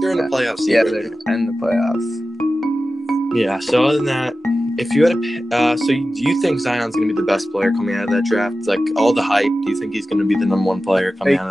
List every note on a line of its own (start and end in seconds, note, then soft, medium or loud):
0.13 0.45 F4 medium
0.59 0.74 D#4 medium
0.81 1.13 F4 medium
1.26 1.58 A#3 medium
1.72 1.88 A#3 medium
1.95 2.27 F4 medium
2.40 2.56 D#4 medium
2.63 2.95 C#4 medium
3.09 3.25 C#4 medium
3.31 3.63 F4 medium
3.77 3.93 D#4 medium
4.00 4.31 F4 medium
4.45 4.77 A#3 medium
4.91 5.06 A#3 medium
5.13 5.45 F4 medium
5.58 5.74 D#4 medium
5.81 6.13 C#4 medium
6.26 6.42 C#4 medium
6.49 6.81 F4 medium
6.94 7.10 D#4 medium
7.17 7.49 F4 medium
7.62 7.94 A#3 medium
8.08 8.24 A#3 medium
8.31 8.63 F4 medium
8.77 8.92 D#4 medium
8.99 9.31 C#4 medium
9.44 9.60 C#4 medium
9.67 9.98 F4 medium
10.12 10.28 D#4 medium
10.35 10.56 A#3 medium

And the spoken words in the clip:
they're in the playoffs. yeah they're in the playoffs. Yeah. So other than that, if you had a uh, so you, do you think Zion's going to be the best player coming out of that draft? Like all the hype. Do you think he's going to be the number one player coming out